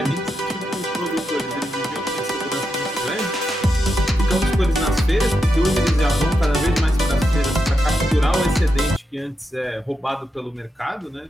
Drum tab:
CC |------------------------------------------------|------------------------------------------------|x-----------------------------------------------|------------------------------------------------|
HH |x--x--o--x--x--x--o--x--x--x--o--x--x--x--o--x--|x--x--o--x--x--x--o--x--x--o--o--x--------------|x--x--o--x--x--x--o--x--x--x--o--x--x--x--o--x--|x--x--o--x--x--x--o--x--x--x--o--x--x--x--o--x--|
CP |------------------------------------------------|------------------------------------------------|------------x-----------------------x-----------|------------x--------------x--------x-----------|
SD |------------------------------------------------|------------------------------------o---o---o---|------------------------------------------------|------------------------------------------------|
BD |o-----o-----o-----o-----o-----o-----o-----o-----|o--o--o--o--o--o--o--o--o--o--o--o--------------|o-----------o-----------o-----------o-----------|o-----------o-----------o-----------o-----------|

CC |------------------------------------------------|
HH |x--x--o--x--x--x--o--x--x--x--o--x--x--x--o--x--|
CP |------------x-----------------------x-----------|
SD |------------------------------------------------|
BD |o-----------o-----------o-----------o-----------|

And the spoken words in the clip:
A gente sentiu que os produtores eles viviam numa insegurança muito grande ficamos com eles nas feiras, porque hoje eles já vão cada vez mais para as feiras para capturar o excedente que antes é roubado pelo mercado, né?